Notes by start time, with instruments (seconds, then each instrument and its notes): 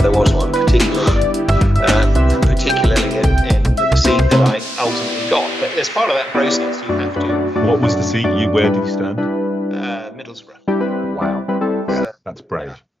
Already playing: analog synth pad D3
0.00 analog synth pad G3 B3 E4 G4, synth keys D4 E4 G4 B4 E5
0.13 fm bass F#1, closed hi-hat
0.26 fm bass G1, kick, closed hi-hat
0.40 closed hi-hat
0.53 analog synth lead B4, closed hi-hat
0.67 fm bass A1, synth keys D4 E4 G4 B4 E5, kick, closed hi-hat
0.80 snare, clap, closed hi-hat
0.95 closed hi-hat
1.07 fm bass G1, analog synth lead D5, kick, closed hi-hat
1.22 closed hi-hat
1.34 closed hi-hat
1.49 fm bass G1, analog synth lead E5, closed hi-hat
1.61 fm bass G2, kick, closed hi-hat
1.76 analog synth lead E5, closed hi-hat
1.88 fm bass G1, synth keys D4 E4 G4 B4 E5, snare, clap, closed hi-hat
2.03 closed hi-hat
2.15 fm bass C2, analog synth pad C3 C4, synth keys C4 E4 G4 B4 E5, closed hi-hat
2.30 closed hi-hat
2.42 fm bass C2, kick, closed hi-hat
2.57 closed hi-hat
2.69 analog synth lead G5, closed hi-hat
2.84 fm bass B1, synth keys C4 E4 G4 B4 E5, kick, closed hi-hat
2.97 snare, clap, closed hi-hat
3.11 closed hi-hat
3.23 fm bass C2, analog synth lead G5, kick, closed hi-hat
3.38 closed hi-hat
3.50 kick, closed hi-hat
3.65 fm bass B1, closed hi-hat
3.77 analog synth lead E5, closed hi-hat
3.92 fm bass C2, closed hi-hat
4.04 synth keys C4 E4 G4 B4 E5, analog synth lead C5, snare, closed hi-hat
4.19 fm bass C2, closed hi-hat
4.31 fm bass C3, synth keys C4 E4 G4 B4 E5, snare, closed hi-hat
4.46 snare, closed hi-hat
4.58 downlifter
4.85 synth keys B3 E4 G4 D5
6.34 synth keys B3 E4 G4 D5
6.89 synth keys F#2 A3 D4 F#4 D5
7.16 synth keys F#2 A3 D4 F#4 B4
7.28 synth keys F#2 A3 D4 F#4 D5
7.55 synth keys F#2 A3 D4 F#4 D5
7.83 synth keys F#2 A3 D4 F#4 D5
8.24 synth keys F#2 A3 D4 F#4 D5
8.63 synth keys G3 D4 E4 B4
9.18 synth keys G3 D4 E4 B4
10.68 synth keys G3 D4 E4 G4
10.80 synth keys G3 C4 E4 B4
11.21 synth keys G3 C4 E4 D5
11.48 synth keys G3 C4 E4 B4
11.61 synth keys G3 C4 E4 A4
11.88 synth keys G3 C4 E4 B4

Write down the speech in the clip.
there was one, particularly uh, particularly in, in the seat that I ultimately got. But as part of that process, you have to. What was the seat? You where did you stand? Uh, Middlesbrough. Wow. Yeah, so, that's brave.